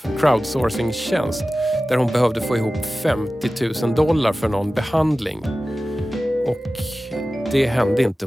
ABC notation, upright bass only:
X:1
M:4/4
L:1/8
Q:"Swing 16ths" 1/4=89
K:Cm
V:1 name="Upright bass" clef=bass
C,,2 D,,2 B,,, C,, E,, C,,- | C,,2 C,,2 B,,, G,,, D,,2 | D,,2 C,,2 =B,,,2 E,,2 |]